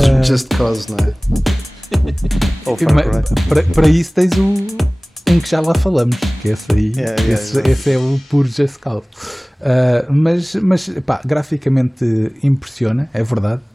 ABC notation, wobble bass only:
X:1
M:4/4
L:1/16
Q:"Swing 16ths" 1/4=126
K:Em
V:1 name="Wobble bass" clef=bass
E,,,2 z8 E,,,2 z4 | D,,2 E,,,3 z4 G,,,2 G,,, E,,3 E,,, | z16 | z16 |
z16 | z16 |]